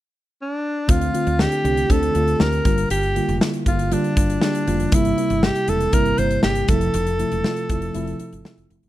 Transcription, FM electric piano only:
0.88 D3 A3 C4 F4
1.13 D3 A3 C4 F4
1.39 D3 A3 C4 D4
1.64 D3 A3 C4 G4
1.89 D3 A3 C4 D4
2.14 D3 A3 C4 F4
2.39 D3 A3 C4 G4
2.65 D3 G3 A#3 F4
3.15 D3 G3 A#3 F4
3.40 D3 G3 A#3 E4
3.66 D3 G3 A#3 F4
3.91 D3 G3 A#3 F4
4.16 D3 G3 A#3 F4
4.41 D3 G3 A#3 G4
4.67 D3 G3 A#3 F4
4.92 C3 G3 A#3 E4
5.17 C3 G3 A#3 E4
5.43 C3 G3 A#3 E4
5.68 C3 G3 A#3 E4
5.92 C3 G3 A#3 E4
6.18 C3 G3 A#3 E4
6.43 C3 G3 A#3 G4
6.68 C3 F3 A3 E4
7.19 C3 F3 A3 E4
7.44 C3 F3 A3 F4
7.69 C3 F3 A3 E4
7.94 C3 F3 A3 E4
8.19 C3 F3 A3 E4
8.45 C3 F3 A3 E4
8.70 C3 F3 A3 E4

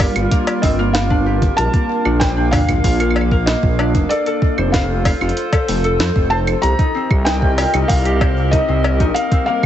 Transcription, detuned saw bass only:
0.16 G1
0.63 G1
1.58 A#1
2.05 A#1
2.68 A#1
2.84 A#1
3.63 A#1
3.95 F1
4.58 F1
5.21 F1
5.68 F1
6.00 F2
6.16 F1
6.63 C2
7.10 C2
7.74 C2
7.89 C2
8.68 C2
9.00 A#1

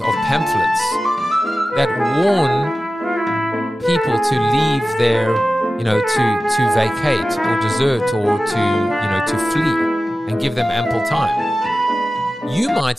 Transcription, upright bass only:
0.13 D2
0.66 A1
1.17 E2
1.70 B1
2.22 E2
2.75 E2
3.27 A1
3.80 E2
4.32 D2
4.84 A1
5.36 F2
5.89 B1
6.40 E2
6.93 B1
7.44 A1
7.97 C2
8.49 D2
9.01 A1
9.55 E2
10.07 B1
10.59 E2
11.11 B1
11.64 E2
12.15 B1
12.68 E2

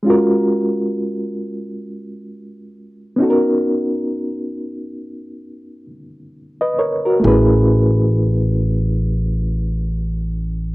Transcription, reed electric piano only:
0.03 G#3 C#4 F4
0.08 F#4 A#4
3.16 B3 C#4 D#4
3.22 F#4 A4
3.30 A#4
6.61 B4 D#5
6.79 A#4 C#5
7.05 F#4 A#4
7.20 A3 B3 E4
7.25 C#4 G#4 B4

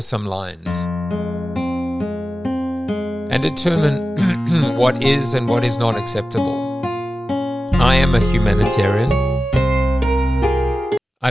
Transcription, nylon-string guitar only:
0.66 F2
1.11 G#3
1.56 C4
2.00 G#3
2.45 C4
2.88 G#3
3.32 C4
3.75 G#3
4.18 A#2
4.62 C#4
5.04 F4
5.48 C#4
5.92 F4
6.37 C#4
6.83 F4
7.29 C#4
7.73 F3
8.62 F4 G4 G#4
9.53 C3
10.42 F4 G4 G#4

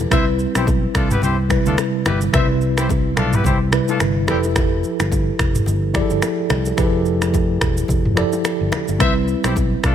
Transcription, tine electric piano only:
Already playing: F3 E4 G4 A4 B4
0.10 G3 C4 E4 B4
1.49 C3 G3 E4 B4
2.32 C3 G3 E4 B4
3.71 C3 G3 E4 B4
4.27 F3 E4 G4 A4 B4
5.93 F3 E4 G4 G#4 D5
6.02 A4
6.76 F3 E4 G4 G#4 B4
6.85 A4
8.16 F3 E4 G4 A4 D5
8.99 G3 C4 E4 B4

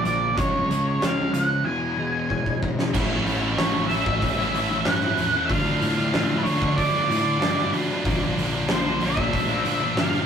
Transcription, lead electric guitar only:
0.05 D5
0.38 C#5
1.05 F5
1.34 F#5
1.65 G#5
3.57 C#5
3.86 E5
4.81 F#5
5.46 F5
6.38 B4
6.43 C#5
6.77 D5
8.72 C5
9.04 E5
9.98 F5

